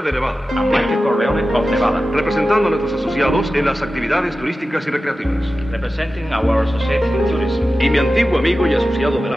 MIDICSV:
0, 0, Header, 1, 3, 480
1, 0, Start_track
1, 0, Key_signature, -4, "minor"
1, 0, Tempo, 789474
1, 65, Time_signature, 4, 2, 24, 8
1, 5676, End_track
2, 0, Start_track
2, 0, Title_t, "Synth keys"
2, 0, Program_c, 0, 88
2, 194, Control_c, 0, 64, 127
2, 299, Note_on_c, 0, 72, 92
2, 312, Note_on_c, 0, 60, 75
2, 428, Note_on_c, 0, 70, 93
2, 429, Note_off_c, 0, 60, 0
2, 436, Note_off_c, 0, 72, 0
2, 442, Note_on_c, 0, 58, 73
2, 538, Note_on_c, 0, 68, 96
2, 541, Note_off_c, 0, 58, 0
2, 545, Note_off_c, 0, 70, 0
2, 551, Note_on_c, 0, 56, 74
2, 780, Note_off_c, 0, 56, 0
2, 782, Note_on_c, 0, 55, 56
2, 787, Note_on_c, 0, 56, 49
2, 790, Note_on_c, 0, 63, 60
2, 908, Note_on_c, 0, 70, 90
2, 922, Note_off_c, 0, 68, 0
2, 922, Note_on_c, 0, 58, 71
2, 1017, Note_on_c, 0, 72, 100
2, 1021, Note_off_c, 0, 58, 0
2, 1025, Note_off_c, 0, 70, 0
2, 1030, Note_on_c, 0, 60, 77
2, 1110, Note_off_c, 0, 55, 0
2, 1113, Note_off_c, 0, 56, 0
2, 1114, Note_off_c, 0, 63, 0
2, 1373, Note_off_c, 0, 60, 0
2, 1387, Note_on_c, 0, 68, 89
2, 1401, Note_on_c, 0, 56, 69
2, 1402, Note_off_c, 0, 72, 0
2, 1489, Note_off_c, 0, 68, 0
2, 1497, Note_on_c, 0, 68, 91
2, 1501, Note_off_c, 0, 56, 0
2, 1510, Note_on_c, 0, 56, 70
2, 1853, Note_off_c, 0, 56, 0
2, 1867, Note_on_c, 0, 65, 87
2, 1881, Note_on_c, 0, 53, 66
2, 1882, Note_off_c, 0, 68, 0
2, 1974, Note_off_c, 0, 65, 0
2, 1975, Note_off_c, 0, 53, 0
2, 1977, Note_on_c, 0, 63, 76
2, 1982, Note_on_c, 0, 53, 58
2, 1985, Note_on_c, 0, 55, 50
2, 1989, Note_on_c, 0, 61, 64
2, 1990, Note_on_c, 0, 51, 63
2, 1993, Control_c, 0, 64, 0
2, 2105, Control_c, 0, 64, 127
2, 3176, Note_off_c, 0, 53, 0
2, 3179, Note_off_c, 0, 55, 0
2, 3181, Note_off_c, 0, 61, 0
2, 3184, Note_on_c, 0, 53, 52
2, 3186, Note_on_c, 0, 55, 45
2, 3188, Note_on_c, 0, 61, 58
2, 3400, Note_off_c, 0, 53, 0
2, 3402, Note_off_c, 0, 55, 0
2, 3403, Note_off_c, 0, 61, 0
2, 3637, Note_off_c, 0, 63, 0
2, 3643, Note_off_c, 0, 51, 0
2, 3904, Note_on_c, 0, 52, 55
2, 3907, Note_on_c, 0, 58, 51
2, 3911, Note_on_c, 0, 61, 64
2, 3913, Control_c, 0, 64, 0
2, 4035, Control_c, 0, 64, 127
2, 4138, Note_on_c, 0, 72, 92
2, 4152, Note_on_c, 0, 60, 76
2, 4198, Note_off_c, 0, 72, 0
2, 4209, Note_off_c, 0, 60, 0
2, 4267, Note_on_c, 0, 70, 94
2, 4273, Note_off_c, 0, 58, 0
2, 4281, Note_on_c, 0, 58, 73
2, 4338, Note_on_c, 0, 67, 66
2, 4344, Note_off_c, 0, 58, 0
2, 4344, Note_off_c, 0, 70, 0
2, 4376, Note_on_c, 0, 68, 90
2, 4381, Note_off_c, 0, 67, 0
2, 4390, Note_on_c, 0, 56, 68
2, 4733, Note_off_c, 0, 56, 0
2, 4745, Note_on_c, 0, 70, 93
2, 4760, Note_on_c, 0, 58, 72
2, 4761, Note_off_c, 0, 68, 0
2, 4852, Note_off_c, 0, 70, 0
2, 4856, Note_on_c, 0, 72, 102
2, 4860, Note_off_c, 0, 58, 0
2, 4871, Note_on_c, 0, 60, 80
2, 5214, Note_off_c, 0, 60, 0
2, 5226, Note_on_c, 0, 68, 84
2, 5240, Note_on_c, 0, 56, 64
2, 5241, Note_off_c, 0, 72, 0
2, 5336, Note_on_c, 0, 70, 91
2, 5340, Note_off_c, 0, 56, 0
2, 5344, Note_off_c, 0, 68, 0
2, 5351, Note_on_c, 0, 58, 72
2, 5560, Note_off_c, 0, 52, 0
2, 5564, Note_off_c, 0, 61, 0
2, 5581, Note_on_c, 0, 49, 57
2, 5585, Note_on_c, 0, 56, 49
2, 5588, Note_on_c, 0, 60, 62
2, 5593, Control_c, 0, 64, 0
2, 5676, Note_off_c, 0, 49, 0
2, 5676, Note_off_c, 0, 56, 0
2, 5676, Note_off_c, 0, 58, 0
2, 5676, Note_off_c, 0, 60, 0
2, 5676, Note_off_c, 0, 70, 0
2, 5676, End_track
3, 0, Start_track
3, 0, Title_t, "808-style bass"
3, 0, Program_c, 1, 38
3, 67, Note_on_c, 1, 29, 106
3, 527, Note_off_c, 1, 29, 0
3, 787, Note_on_c, 1, 29, 98
3, 1397, Note_on_c, 1, 27, 96
3, 1406, Note_off_c, 1, 29, 0
3, 1692, Note_on_c, 1, 29, 101
3, 1701, Note_off_c, 1, 27, 0
3, 1972, Note_off_c, 1, 29, 0
3, 1987, Note_on_c, 1, 27, 106
3, 2468, Note_on_c, 1, 25, 102
3, 2477, Note_off_c, 1, 27, 0
3, 2695, Note_off_c, 1, 25, 0
3, 3187, Note_on_c, 1, 34, 96
3, 3882, Note_off_c, 1, 34, 0
3, 3907, Note_on_c, 1, 36, 105
3, 4602, Note_off_c, 1, 36, 0
3, 4628, Note_on_c, 1, 36, 100
3, 5562, Note_off_c, 1, 36, 0
3, 5676, End_track
0, 0, End_of_file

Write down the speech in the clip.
de Nevada, And Michael Corleone of Nevada, representando a nuestros asociados en las actividades turísticas y recreativas. representing our associates in tourism. Y mi antiguo amigo y asociado de la